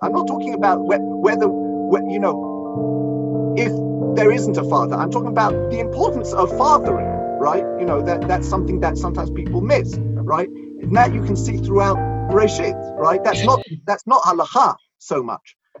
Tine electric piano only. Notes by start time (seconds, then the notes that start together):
0.02 G3 D4 A4 A#4 F5
0.58 G3 D4 A4 A#4 F5
1.26 G3 D4 A4 A#4 F5
1.74 A4 F5
2.08 A#4 G5
2.31 D5 A#5
2.44 E5 C6
2.66 F5 D6
2.75 C3 G3 D4 A4 A#4 E5
3.32 C3 G3 D4 A4 A#4 E5
3.99 C3 G3 D4 A4 A#4 C5
5.48 F4 C5
6.04 F4 D5
6.51 A#3 F4 G4 A4 E5
6.84 A#4 F5
7.52 F4 D5
7.87 D4 A#4
8.55 A#3 D4 E4 A4
10.94 G3 C4 E4
11.95 A#4 G5
12.29 G4 E5
12.97 G4 D5